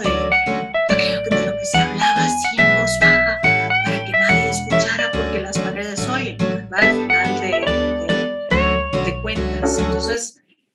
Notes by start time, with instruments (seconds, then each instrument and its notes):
0.03 upright bass D2, steel-string acoustic guitar D3 F#3 A3 C#4 F#4, electric slide guitar D5
0.32 electric slide guitar F#5
0.46 steel-string acoustic guitar D3 F#3 A3 C#4 F#4
0.74 electric slide guitar E5
0.88 upright bass A1, steel-string acoustic guitar D3 F#3 A3 C#4 F#4, electric slide guitar D5
1.31 steel-string acoustic guitar D3 F#3 A3 C#4 F#4, electric slide guitar D5
1.73 upright bass E2, steel-string acoustic guitar E3 B3 D4 G#4, electric slide guitar F#5
2.02 electric slide guitar G#5
2.16 steel-string acoustic guitar E3 B3 D4 G#4
2.44 electric slide guitar F#5
2.57 upright bass B1, steel-string acoustic guitar E3 B3 D4 G#4, electric slide guitar E5
3.01 steel-string acoustic guitar E3 B3 D4 G#4, electric slide guitar E5
3.43 upright bass A1, steel-string acoustic guitar E3 G3 C#4 E4 A4, electric slide guitar F#5
3.70 electric slide guitar F#5
3.81 electric slide guitar G5
3.86 steel-string acoustic guitar E3 G3 C#4 E4 A4
4.14 electric slide guitar E5
4.28 upright bass E1, steel-string acoustic guitar E3 G3 C#4 E4 A4, electric slide guitar F#5
4.70 steel-string acoustic guitar E3 G3 C#4 E4 A4, electric slide guitar E5
4.99 electric slide guitar D5
5.13 upright bass D2, steel-string acoustic guitar D3 F#3 A3 C#4 F#4
5.55 steel-string acoustic guitar D3 F#3 A3 C#4 F#4
5.97 upright bass A1, steel-string acoustic guitar D3 F#3 A3 C#4 F#4
6.39 steel-string acoustic guitar D3 F#3 A3 C#4 F#4
6.78 upright bass G1, steel-string acoustic guitar G3 B3 D4 A4, honky-tonk piano B3 D4 G4, electric slide guitar D#5 E5
6.82 honky-tonk piano A4
7.10 electric slide guitar F#5
7.24 steel-string acoustic guitar G3 B3 D4 A4
7.53 electric slide guitar E5
7.63 upright bass D2, electric slide guitar C#5
7.67 steel-string acoustic guitar G3 B3 D4 A4, electric slide guitar D5
8.09 steel-string acoustic guitar G3 B3 D4 A4, electric slide guitar D5
8.50 upright bass D2, steel-string acoustic guitar D3 F#3 A3 C#4 F#4, electric slide guitar C#5
8.93 upright bass B1, steel-string acoustic guitar D3 F#3 A3 C#4 F#4
9.35 upright bass C#2, steel-string acoustic guitar D3 F#3 A3 C#4 F#4
9.62 honky-tonk piano C#4 D4 F#4 A4
9.78 upright bass D2, steel-string acoustic guitar D3 F#3 A3 C#4 F#4